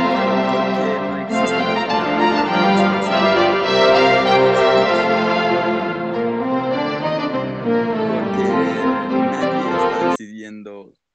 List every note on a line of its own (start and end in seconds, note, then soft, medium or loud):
0.08 1.08 C2 medium
0.08 1.08 G3 soft
0.08 1.08 C4 soft
0.08 1.11 G4 medium
0.08 1.09 C5 medium
0.08 1.00 E5 medium
1.29 1.83 F1 medium
1.29 1.82 F2 medium
1.29 1.43 A3 medium
1.29 1.43 C4 soft
1.29 1.44 F4 soft
1.29 1.45 C5 medium
1.29 1.58 F5 medium
1.44 1.60 F3 medium
1.44 1.59 A3 medium
1.44 1.60 A4 soft
1.44 1.59 F5 soft
1.59 1.73 A3 soft
1.59 1.75 C4 soft
1.59 1.74 F4 soft
1.59 1.74 C5 soft
1.59 1.75 G5 medium
1.74 1.89 F3 soft
1.74 1.89 A3 soft
1.74 1.90 A4 soft
1.74 1.90 F5 soft
1.74 1.81 A#5 medium
1.88 2.41 D2 medium
1.88 2.42 D2 medium
1.88 2.03 D3 medium
1.88 2.03 F4 soft
1.88 2.03 D5 medium
1.88 1.97 A5 medium
2.03 2.19 F3 medium
2.03 2.19 D4 soft
2.03 2.18 A4 medium
2.03 2.18 F5 soft
2.18 2.33 D3 medium
2.18 2.33 F4 soft
2.18 2.33 D5 soft
2.18 2.33 A#5 medium
2.31 2.47 F3 soft
2.31 2.49 D4 soft
2.31 2.47 A4 medium
2.31 2.47 F5 soft
2.31 2.40 A5 medium
2.47 3.00 G1 medium
2.47 3.00 G2 medium
2.47 2.62 F3 medium
2.47 2.62 F4 medium
2.47 2.61 G4 medium
2.47 2.62 D5 medium
2.47 2.77 G5 medium
2.63 2.78 G3 medium
2.63 2.78 G4 soft
2.63 2.78 B4 medium
2.63 2.78 F5 medium
2.77 2.93 F3 medium
2.77 2.93 F4 medium
2.77 2.93 G4 soft
2.77 2.93 D5 medium
2.77 2.85 F5 medium
2.92 3.07 G3 medium
2.92 3.07 G4 soft
2.92 3.08 B4 medium
2.92 3.08 F5 medium
3.06 3.59 G1 medium
3.06 3.59 G2 medium
3.06 3.21 F3 medium
3.06 3.21 F4 medium
3.06 3.22 G4 medium
3.06 3.22 D5 medium
3.06 3.35 E5 medium
3.22 3.36 G3 medium
3.22 3.36 G4 medium
3.22 3.37 B4 medium
3.22 3.37 F5 medium
3.36 3.51 F3 medium
3.36 3.51 F4 medium
3.36 3.52 G4 medium
3.36 3.44 D5 medium
3.36 3.52 D5 medium
3.51 3.65 G3 medium
3.51 3.65 G4 medium
3.51 3.66 B4 medium
3.51 3.66 F5 medium
3.65 4.84 C2 medium
3.65 4.84 C3 medium
3.65 4.22 G3 medium
3.65 4.22 G4 medium
3.65 4.22 A#4 medium
3.65 4.22 C5 medium
3.65 3.94 E5 loud
3.95 4.25 F5 medium
4.25 4.86 G3 medium
4.25 4.86 G4 medium
4.25 4.86 A#4 medium
4.25 4.86 C5 medium
4.25 4.34 G5 medium
4.57 4.87 E5 medium
4.86 5.92 F1 medium
4.86 5.44 F2 medium
4.86 5.91 A3 medium
4.86 5.89 F4 medium
4.86 5.93 A4 medium
4.86 5.90 C5 medium
4.86 5.82 F5 medium
5.51 5.79 A2 medium
5.82 6.12 E2 medium
6.12 6.41 A#1 soft
6.12 6.41 A#2 soft
6.12 6.41 A#3 soft
6.12 6.21 A#4 medium
6.42 6.74 C2 soft
6.42 6.73 C3 medium
6.42 6.73 C4 medium
6.42 6.73 C4 soft
6.42 6.73 C5 medium
6.72 7.04 D2 soft
6.72 7.04 D3 medium
6.72 7.03 D4 soft
6.72 6.82 D4 soft
6.72 7.03 D5 medium
7.03 7.10 D#2 medium
7.03 7.10 D#3 soft
7.03 7.18 D#4 soft
7.03 7.09 D#4 soft
7.03 7.18 D#5 medium
7.18 7.33 D3 soft
7.18 7.24 D4 soft
7.18 7.25 D5 soft
7.33 7.63 C2 medium
7.33 7.63 C3 medium
7.33 7.41 C4 soft
7.33 7.42 C5 medium
7.62 7.93 A#1 soft
7.62 7.93 A#2 soft
7.62 7.92 A#3 soft
7.62 7.92 A#3 medium
7.62 7.93 A#4 medium
7.92 8.22 A1 soft
7.92 8.22 A2 medium
7.92 8.21 A3 soft
7.92 8.22 A3 medium
7.92 8.22 A4 soft
8.21 8.52 G1 medium
8.21 8.52 G2 soft
8.21 8.51 G3 medium
8.21 8.52 G3 soft
8.21 8.51 G4 medium
8.49 8.59 F1 soft
8.49 8.61 F2 soft
8.49 8.80 C4 soft
8.49 8.78 F4 soft
8.49 8.81 A4 medium
8.79 8.90 F1 soft
8.79 8.90 F2 soft
8.79 9.10 C4 soft
8.79 9.09 F4 soft
8.79 8.89 A#4 medium
9.10 9.19 E1 soft
9.10 9.18 E2 soft
9.10 9.39 G3 soft
9.10 9.38 C4 soft
9.10 9.39 C4 soft
9.10 9.39 G4 soft
9.10 9.18 C5 medium
9.40 9.48 E1 soft
9.40 9.48 E2 soft
9.40 9.69 G3 soft
9.40 9.69 C4 soft
9.40 9.68 C4 soft
9.40 9.69 G4 soft
9.40 9.47 D5 medium
9.55 9.70 C5 medium
9.67 9.79 F1 medium
9.67 9.79 F2 medium
9.67 9.98 F3 soft
9.67 9.98 C4 soft
9.67 9.97 F4 soft
9.67 9.97 A4 soft
9.67 10.00 A#4 medium
9.98 10.08 F1 soft
9.98 10.08 F2 medium
9.98 10.16 F3 soft
9.98 10.16 C4 soft
9.98 10.16 F4 soft
9.98 10.16 A4 soft
9.98 10.16 A4 medium